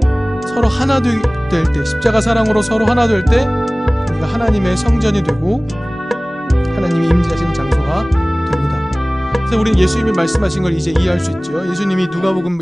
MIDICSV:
0, 0, Header, 1, 6, 480
1, 0, Start_track
1, 0, Key_signature, 1, "major"
1, 0, Tempo, 808625
1, 13, Time_signature, 4, 2, 24, 8
1, 7405, End_track
2, 0, Start_track
2, 0, Title_t, "Trumpet"
2, 0, Program_c, 0, 56
2, 22, Note_on_c, 0, 66, 79
2, 505, Note_on_c, 0, 67, 88
2, 514, Note_off_c, 0, 66, 0
2, 983, Note_on_c, 0, 71, 99
2, 992, Note_off_c, 0, 67, 0
2, 1457, Note_off_c, 0, 71, 0
2, 1461, Note_on_c, 0, 71, 92
2, 1915, Note_off_c, 0, 71, 0
2, 1940, Note_on_c, 0, 69, 92
2, 2422, Note_on_c, 0, 67, 94
2, 2431, Note_off_c, 0, 69, 0
2, 3221, Note_off_c, 0, 67, 0
2, 3396, Note_on_c, 0, 66, 87
2, 3878, Note_on_c, 0, 67, 92
2, 3887, Note_off_c, 0, 66, 0
2, 4838, Note_on_c, 0, 69, 93
2, 4847, Note_off_c, 0, 67, 0
2, 5314, Note_on_c, 0, 67, 90
2, 5323, Note_off_c, 0, 69, 0
2, 5787, Note_off_c, 0, 67, 0
2, 5800, Note_on_c, 0, 66, 82
2, 6326, Note_off_c, 0, 66, 0
2, 6513, Note_on_c, 0, 64, 75
2, 6758, Note_on_c, 0, 66, 74
2, 6767, Note_off_c, 0, 64, 0
2, 7405, Note_off_c, 0, 66, 0
2, 7405, End_track
3, 0, Start_track
3, 0, Title_t, "Tine electric piano"
3, 0, Program_c, 1, 4
3, 0, Control_c, 1, 64, 127
3, 0, Note_on_c, 1, 59, 59
3, 6, Note_on_c, 1, 62, 50
3, 15, Note_on_c, 1, 78, 51
3, 20, Control_c, 1, 64, 0
3, 24, Note_on_c, 1, 69, 64
3, 140, Control_c, 1, 64, 127
3, 1902, Note_off_c, 1, 59, 0
3, 1909, Note_off_c, 1, 62, 0
3, 1914, Note_off_c, 1, 78, 0
3, 1918, Note_off_c, 1, 69, 0
3, 1923, Note_on_c, 1, 59, 54
3, 1931, Note_on_c, 1, 62, 54
3, 1941, Note_on_c, 1, 78, 54
3, 1952, Note_on_c, 1, 69, 53
3, 1983, Note_off_c, 1, 69, 0
3, 1991, Note_on_c, 1, 71, 63
3, 3828, Note_off_c, 1, 59, 0
3, 3833, Note_off_c, 1, 62, 0
3, 3838, Note_off_c, 1, 78, 0
3, 3842, Note_on_c, 1, 60, 58
3, 3851, Note_on_c, 1, 64, 55
3, 3859, Note_on_c, 1, 67, 53
3, 3863, Note_off_c, 1, 71, 0
3, 3866, Control_c, 1, 64, 0
3, 3872, Note_on_c, 1, 71, 63
3, 3984, Control_c, 1, 64, 127
3, 5747, Note_off_c, 1, 60, 0
3, 5752, Note_off_c, 1, 64, 0
3, 5756, Note_off_c, 1, 67, 0
3, 5762, Note_off_c, 1, 71, 0
3, 5766, Note_on_c, 1, 60, 56
3, 5777, Note_on_c, 1, 64, 53
3, 5784, Note_on_c, 1, 66, 51
3, 5787, Control_c, 1, 64, 0
3, 5798, Note_on_c, 1, 69, 66
3, 5884, Control_c, 1, 64, 127
3, 7405, Note_off_c, 1, 60, 0
3, 7405, Note_off_c, 1, 64, 0
3, 7405, Note_off_c, 1, 66, 0
3, 7405, Note_off_c, 1, 69, 0
3, 7405, End_track
4, 0, Start_track
4, 0, Title_t, "Clean electric guitar"
4, 0, Program_c, 2, 27
4, 12, Note_on_c, 2, 43, 68
4, 17, Note_on_c, 2, 50, 66
4, 19, Note_on_c, 2, 54, 72
4, 24, Note_on_c, 2, 59, 77
4, 26, Note_on_c, 2, 62, 67
4, 364, Note_off_c, 2, 62, 0
4, 371, Note_on_c, 2, 62, 48
4, 373, Note_off_c, 2, 43, 0
4, 376, Note_off_c, 2, 50, 0
4, 376, Note_off_c, 2, 59, 0
4, 377, Note_off_c, 2, 54, 0
4, 383, Note_on_c, 2, 59, 45
4, 733, Note_off_c, 2, 62, 0
4, 736, Note_on_c, 2, 50, 52
4, 739, Note_off_c, 2, 59, 0
4, 748, Note_on_c, 2, 59, 57
4, 754, Note_on_c, 2, 62, 62
4, 1447, Note_off_c, 2, 50, 0
4, 1454, Note_on_c, 2, 50, 55
4, 1463, Note_off_c, 2, 59, 0
4, 1464, Note_on_c, 2, 54, 59
4, 1466, Note_off_c, 2, 62, 0
4, 1469, Note_on_c, 2, 59, 55
4, 1472, Note_on_c, 2, 62, 60
4, 1694, Note_off_c, 2, 50, 0
4, 1700, Note_off_c, 2, 54, 0
4, 1701, Note_on_c, 2, 50, 57
4, 1703, Note_off_c, 2, 59, 0
4, 1704, Note_off_c, 2, 62, 0
4, 1708, Note_on_c, 2, 54, 54
4, 1714, Note_on_c, 2, 59, 61
4, 1717, Note_on_c, 2, 62, 67
4, 1935, Note_off_c, 2, 50, 0
4, 1939, Note_on_c, 2, 43, 67
4, 1940, Note_off_c, 2, 54, 0
4, 1942, Note_on_c, 2, 50, 67
4, 1943, Note_off_c, 2, 62, 0
4, 1944, Note_off_c, 2, 59, 0
4, 1947, Note_on_c, 2, 54, 70
4, 1950, Note_on_c, 2, 62, 79
4, 1951, Note_on_c, 2, 59, 71
4, 2294, Note_off_c, 2, 62, 0
4, 2299, Note_off_c, 2, 43, 0
4, 2300, Note_off_c, 2, 50, 0
4, 2301, Note_on_c, 2, 62, 51
4, 2302, Note_off_c, 2, 54, 0
4, 2303, Note_off_c, 2, 59, 0
4, 2310, Note_on_c, 2, 59, 43
4, 2658, Note_on_c, 2, 50, 52
4, 2660, Note_off_c, 2, 62, 0
4, 2664, Note_off_c, 2, 59, 0
4, 2672, Note_on_c, 2, 59, 55
4, 2675, Note_on_c, 2, 62, 58
4, 3365, Note_off_c, 2, 50, 0
4, 3372, Note_on_c, 2, 50, 57
4, 3379, Note_off_c, 2, 59, 0
4, 3379, Note_on_c, 2, 54, 57
4, 3382, Note_off_c, 2, 62, 0
4, 3386, Note_on_c, 2, 59, 55
4, 3389, Note_on_c, 2, 62, 60
4, 3610, Note_off_c, 2, 50, 0
4, 3616, Note_off_c, 2, 54, 0
4, 3617, Note_on_c, 2, 50, 59
4, 3621, Note_off_c, 2, 59, 0
4, 3623, Note_on_c, 2, 54, 57
4, 3624, Note_off_c, 2, 62, 0
4, 3628, Note_on_c, 2, 59, 67
4, 3636, Note_on_c, 2, 62, 65
4, 3855, Note_off_c, 2, 50, 0
4, 3857, Note_on_c, 2, 45, 67
4, 3858, Note_on_c, 2, 52, 77
4, 3860, Note_off_c, 2, 54, 0
4, 3862, Note_off_c, 2, 59, 0
4, 3862, Note_on_c, 2, 55, 67
4, 3865, Note_on_c, 2, 60, 78
4, 3866, Note_off_c, 2, 62, 0
4, 3868, Note_on_c, 2, 64, 74
4, 4205, Note_off_c, 2, 64, 0
4, 4212, Note_off_c, 2, 60, 0
4, 4212, Note_on_c, 2, 64, 52
4, 4219, Note_off_c, 2, 45, 0
4, 4219, Note_off_c, 2, 52, 0
4, 4219, Note_off_c, 2, 55, 0
4, 4219, Note_on_c, 2, 60, 45
4, 4226, Note_on_c, 2, 55, 42
4, 4572, Note_on_c, 2, 52, 57
4, 4573, Note_off_c, 2, 55, 0
4, 4576, Note_off_c, 2, 64, 0
4, 4577, Note_off_c, 2, 60, 0
4, 4580, Note_on_c, 2, 55, 58
4, 4584, Note_on_c, 2, 60, 66
4, 4592, Note_on_c, 2, 64, 67
4, 5289, Note_off_c, 2, 52, 0
4, 5289, Note_off_c, 2, 55, 0
4, 5291, Note_on_c, 2, 52, 53
4, 5296, Note_on_c, 2, 55, 54
4, 5301, Note_off_c, 2, 60, 0
4, 5303, Note_on_c, 2, 60, 55
4, 5307, Note_off_c, 2, 64, 0
4, 5310, Note_on_c, 2, 64, 57
4, 5521, Note_off_c, 2, 52, 0
4, 5526, Note_off_c, 2, 55, 0
4, 5528, Note_on_c, 2, 52, 59
4, 5533, Note_off_c, 2, 60, 0
4, 5533, Note_on_c, 2, 55, 61
4, 5540, Note_off_c, 2, 64, 0
4, 5540, Note_on_c, 2, 60, 63
4, 5547, Note_on_c, 2, 64, 62
4, 5774, Note_off_c, 2, 52, 0
4, 5776, Note_off_c, 2, 55, 0
4, 5777, Note_on_c, 2, 50, 62
4, 5778, Note_off_c, 2, 60, 0
4, 5779, Note_off_c, 2, 64, 0
4, 5781, Note_on_c, 2, 54, 69
4, 5785, Note_on_c, 2, 60, 72
4, 5786, Note_on_c, 2, 64, 75
4, 6127, Note_off_c, 2, 64, 0
4, 6134, Note_on_c, 2, 64, 51
4, 6136, Note_off_c, 2, 60, 0
4, 6138, Note_off_c, 2, 50, 0
4, 6140, Note_off_c, 2, 54, 0
4, 6143, Note_on_c, 2, 60, 43
4, 6152, Note_on_c, 2, 54, 39
4, 6490, Note_on_c, 2, 50, 53
4, 6494, Note_off_c, 2, 54, 0
4, 6496, Note_off_c, 2, 60, 0
4, 6496, Note_off_c, 2, 64, 0
4, 6501, Note_on_c, 2, 54, 55
4, 6503, Note_on_c, 2, 60, 56
4, 6510, Note_on_c, 2, 64, 57
4, 7216, Note_off_c, 2, 50, 0
4, 7219, Note_off_c, 2, 60, 0
4, 7219, Note_on_c, 2, 50, 52
4, 7223, Note_off_c, 2, 64, 0
4, 7224, Note_off_c, 2, 54, 0
4, 7226, Note_on_c, 2, 54, 50
4, 7231, Note_on_c, 2, 60, 54
4, 7233, Note_on_c, 2, 64, 58
4, 7405, Note_off_c, 2, 50, 0
4, 7405, Note_off_c, 2, 54, 0
4, 7405, Note_off_c, 2, 60, 0
4, 7405, Note_off_c, 2, 64, 0
4, 7405, End_track
5, 0, Start_track
5, 0, Title_t, "Picked electric bass"
5, 0, Program_c, 3, 34
5, 10, Note_on_c, 3, 31, 83
5, 204, Note_off_c, 3, 31, 0
5, 372, Note_on_c, 3, 31, 77
5, 469, Note_off_c, 3, 31, 0
5, 484, Note_on_c, 3, 30, 86
5, 681, Note_off_c, 3, 30, 0
5, 737, Note_on_c, 3, 35, 88
5, 928, Note_off_c, 3, 35, 0
5, 971, Note_on_c, 3, 38, 84
5, 1165, Note_off_c, 3, 38, 0
5, 1211, Note_on_c, 3, 35, 81
5, 1454, Note_off_c, 3, 35, 0
5, 1454, Note_on_c, 3, 33, 77
5, 1647, Note_off_c, 3, 33, 0
5, 1693, Note_on_c, 3, 30, 83
5, 1887, Note_off_c, 3, 30, 0
5, 1938, Note_on_c, 3, 31, 77
5, 2130, Note_off_c, 3, 31, 0
5, 2297, Note_on_c, 3, 31, 81
5, 2393, Note_off_c, 3, 31, 0
5, 2415, Note_on_c, 3, 31, 90
5, 2608, Note_off_c, 3, 31, 0
5, 2659, Note_on_c, 3, 35, 80
5, 2851, Note_off_c, 3, 35, 0
5, 2895, Note_on_c, 3, 38, 84
5, 3089, Note_off_c, 3, 38, 0
5, 3136, Note_on_c, 3, 33, 85
5, 3521, Note_off_c, 3, 33, 0
5, 3858, Note_on_c, 3, 33, 82
5, 4051, Note_off_c, 3, 33, 0
5, 4216, Note_on_c, 3, 33, 86
5, 4314, Note_off_c, 3, 33, 0
5, 4332, Note_on_c, 3, 31, 93
5, 4527, Note_off_c, 3, 31, 0
5, 4580, Note_on_c, 3, 36, 89
5, 4772, Note_off_c, 3, 36, 0
5, 4817, Note_on_c, 3, 40, 89
5, 5010, Note_off_c, 3, 40, 0
5, 5052, Note_on_c, 3, 38, 82
5, 5247, Note_off_c, 3, 38, 0
5, 5289, Note_on_c, 3, 36, 81
5, 5485, Note_off_c, 3, 36, 0
5, 5531, Note_on_c, 3, 36, 76
5, 5726, Note_off_c, 3, 36, 0
5, 5776, Note_on_c, 3, 38, 86
5, 5969, Note_off_c, 3, 38, 0
5, 6137, Note_on_c, 3, 38, 83
5, 6234, Note_off_c, 3, 38, 0
5, 6255, Note_on_c, 3, 38, 75
5, 6448, Note_off_c, 3, 38, 0
5, 6499, Note_on_c, 3, 42, 88
5, 6726, Note_off_c, 3, 42, 0
5, 7405, End_track
6, 0, Start_track
6, 0, Title_t, "Drums"
6, 11, Note_on_c, 9, 42, 66
6, 12, Note_on_c, 9, 36, 104
6, 70, Note_off_c, 9, 42, 0
6, 71, Note_off_c, 9, 36, 0
6, 252, Note_on_c, 9, 42, 45
6, 311, Note_off_c, 9, 42, 0
6, 373, Note_on_c, 9, 36, 90
6, 375, Note_on_c, 9, 37, 83
6, 432, Note_off_c, 9, 36, 0
6, 435, Note_off_c, 9, 37, 0
6, 492, Note_on_c, 9, 42, 61
6, 551, Note_off_c, 9, 42, 0
6, 734, Note_on_c, 9, 42, 45
6, 735, Note_on_c, 9, 36, 81
6, 737, Note_on_c, 9, 37, 88
6, 793, Note_off_c, 9, 42, 0
6, 795, Note_off_c, 9, 36, 0
6, 797, Note_off_c, 9, 37, 0
6, 973, Note_on_c, 9, 36, 71
6, 980, Note_on_c, 9, 42, 57
6, 1033, Note_off_c, 9, 36, 0
6, 1040, Note_off_c, 9, 42, 0
6, 1221, Note_on_c, 9, 42, 51
6, 1222, Note_on_c, 9, 37, 77
6, 1280, Note_off_c, 9, 42, 0
6, 1281, Note_off_c, 9, 37, 0
6, 1459, Note_on_c, 9, 42, 62
6, 1518, Note_off_c, 9, 42, 0
6, 1707, Note_on_c, 9, 37, 89
6, 1707, Note_on_c, 9, 42, 50
6, 1766, Note_off_c, 9, 37, 0
6, 1767, Note_off_c, 9, 42, 0
6, 1939, Note_on_c, 9, 36, 103
6, 1942, Note_on_c, 9, 42, 66
6, 1998, Note_off_c, 9, 36, 0
6, 2002, Note_off_c, 9, 42, 0
6, 2183, Note_on_c, 9, 42, 46
6, 2242, Note_off_c, 9, 42, 0
6, 2298, Note_on_c, 9, 36, 94
6, 2303, Note_on_c, 9, 37, 86
6, 2357, Note_off_c, 9, 36, 0
6, 2362, Note_off_c, 9, 37, 0
6, 2418, Note_on_c, 9, 42, 62
6, 2477, Note_off_c, 9, 42, 0
6, 2657, Note_on_c, 9, 42, 50
6, 2659, Note_on_c, 9, 36, 82
6, 2660, Note_on_c, 9, 37, 87
6, 2716, Note_off_c, 9, 42, 0
6, 2718, Note_off_c, 9, 36, 0
6, 2720, Note_off_c, 9, 37, 0
6, 2894, Note_on_c, 9, 36, 73
6, 2898, Note_on_c, 9, 42, 57
6, 2954, Note_off_c, 9, 36, 0
6, 2957, Note_off_c, 9, 42, 0
6, 3137, Note_on_c, 9, 42, 50
6, 3138, Note_on_c, 9, 37, 80
6, 3197, Note_off_c, 9, 37, 0
6, 3197, Note_off_c, 9, 42, 0
6, 3381, Note_on_c, 9, 42, 66
6, 3440, Note_off_c, 9, 42, 0
6, 3626, Note_on_c, 9, 37, 87
6, 3627, Note_on_c, 9, 42, 51
6, 3686, Note_off_c, 9, 37, 0
6, 3687, Note_off_c, 9, 42, 0
6, 3858, Note_on_c, 9, 42, 65
6, 3859, Note_on_c, 9, 36, 100
6, 3918, Note_off_c, 9, 36, 0
6, 3918, Note_off_c, 9, 42, 0
6, 4100, Note_on_c, 9, 42, 47
6, 4159, Note_off_c, 9, 42, 0
6, 4217, Note_on_c, 9, 36, 90
6, 4219, Note_on_c, 9, 37, 81
6, 4277, Note_off_c, 9, 36, 0
6, 4279, Note_off_c, 9, 37, 0
6, 4332, Note_on_c, 9, 42, 58
6, 4391, Note_off_c, 9, 42, 0
6, 4580, Note_on_c, 9, 36, 83
6, 4580, Note_on_c, 9, 42, 50
6, 4583, Note_on_c, 9, 37, 93
6, 4639, Note_off_c, 9, 36, 0
6, 4639, Note_off_c, 9, 42, 0
6, 4643, Note_off_c, 9, 37, 0
6, 4816, Note_on_c, 9, 36, 81
6, 4822, Note_on_c, 9, 42, 58
6, 4876, Note_off_c, 9, 36, 0
6, 4881, Note_off_c, 9, 42, 0
6, 5062, Note_on_c, 9, 42, 52
6, 5063, Note_on_c, 9, 37, 75
6, 5122, Note_off_c, 9, 42, 0
6, 5123, Note_off_c, 9, 37, 0
6, 5302, Note_on_c, 9, 42, 64
6, 5361, Note_off_c, 9, 42, 0
6, 5547, Note_on_c, 9, 37, 89
6, 5548, Note_on_c, 9, 42, 53
6, 5607, Note_off_c, 9, 37, 0
6, 5608, Note_off_c, 9, 42, 0
6, 5779, Note_on_c, 9, 36, 101
6, 5779, Note_on_c, 9, 42, 61
6, 5838, Note_off_c, 9, 36, 0
6, 5838, Note_off_c, 9, 42, 0
6, 6021, Note_on_c, 9, 42, 43
6, 6081, Note_off_c, 9, 42, 0
6, 6139, Note_on_c, 9, 36, 92
6, 6144, Note_on_c, 9, 37, 87
6, 6199, Note_off_c, 9, 36, 0
6, 6203, Note_off_c, 9, 37, 0
6, 6259, Note_on_c, 9, 42, 60
6, 6319, Note_off_c, 9, 42, 0
6, 6500, Note_on_c, 9, 36, 86
6, 6502, Note_on_c, 9, 42, 48
6, 6506, Note_on_c, 9, 37, 87
6, 6559, Note_off_c, 9, 36, 0
6, 6561, Note_off_c, 9, 42, 0
6, 6565, Note_off_c, 9, 37, 0
6, 7405, End_track
0, 0, End_of_file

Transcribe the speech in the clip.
서로 하나 될 때, 십자가 사랑으로 서로 하나 될때 거기가 하나님의 성전이 되고 하나님이 임재하시는 장소가 됩니다. 그래서 우리는 예수님이 말씀하신 걸 이제 이해할 수 있죠. 예수님이 누가복음